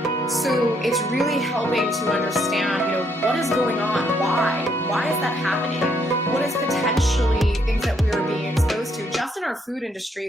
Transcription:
<<
  \new Staff \with { instrumentName = "Steel pan" } { \time 4/4 \key b \major \tempo 4 = 104 b'8 r16 cis''16 r8 b'16 r16 b'8. r16 dis''16 r16 dis''16 r16 | dis''8 r16 e''16 r8 e''16 r16 dis''8. r16 cis''16 r16 e''16 r16 | b'8 r16 b'16 r8 dis''16 r16 cis''16 r16 b'16 r8 cis''16 r16 b'16 | r1 | }
  \new Staff \with { instrumentName = "Grand piano" } { \time 4/4 \key b \major <fis b dis' ais'>4 r4 <fis b dis' ais'>16 r8 <fis b dis' ais'>16 r8 <fis b dis' ais'>16 r16 | <fis cis' e' b'>4 r4 <fis cis' e' b'>16 r8 <fis cis' e' b'>16 r4 | <fis cis' e' b'>4 r4 <fis cis' e' b'>16 r8 <fis cis' e' b'>16 r8 <fis cis' e' b'>16 r16 | <fis b dis' ais'>4 r4 <fis b dis' ais'>16 r8 <fis b dis' ais'>16 r4 | }
  \new Staff \with { instrumentName = "String section" } { \clef bass \time 4/4 \key b \major << { fis'1~ | fis'1~ | fis'1~ | fis'1 | } \\ { <dis fis b>1 | <e cis'>1~ | <e cis'>1 | <dis ais'>1 | } >> }
  \new Staff \with { instrumentName = "Sub bass" } { \clef bass \time 4/4 \key b \major r1 | r1 | r1 | b,,8. fis,,8. r2 r8 | }
  \new DrumStaff \with { instrumentName = "Drums" } \drummode { \time 4/4 r4 r4 r4 r4 | r4 r4 r4 r4 | r4 r4 r4 r4 | <hh bd>8. bd16 hh8 <hc bd sn>16 bd16 hh8. bd16 <hc hh ss sn>8. sn16 | }
>>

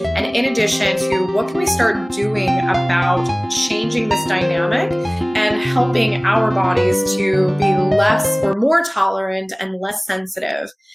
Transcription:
\new Staff \with { instrumentName = "Nylon-string guitar" } { \time 3/4 \key f \minor \tempo 4 = 108 << { e''4. c''8 bes''4 | aes''4. g''8 f''8 g''8 | \key aes \lydian aes''4. bes''8 c''4 | aes''2~ aes''8 r8 |
b'4. g''8 ees''8 c''8 | } \\ { e,16 <c' g'>16 c'16 <c' g'>16 e16 <c' g'>16 c'16 <c' g'>16 e16 <c' g'>16 c'16 <c' g'>16 | f,16 <c' f'>16 c'16 <c' f'>16 c16 <c' f'>16 c'16 <c' f'>16 c16 <c' f'>16 c'16 <c' f'>16 | aes,16 <c' f'>16 c'16 <c' f'>16 ees16 <c' f'>16 c'16 <c' f'>16 ees16 <c' f'>16 c'16 <c' f'>16 | f,16 <c' f'>16 c'16 <c' f'>16 c16 <c' f'>16 c'16 <c' f'>16 c16 <c' f'>16 c'16 <c' f'>16 |
g,16 <g d'>16 g16 <g d'>16 d16 <g d'>16 g16 <g d'>16 aes,16 <ees c'>16 ees16 <ees c'>16 | } >> }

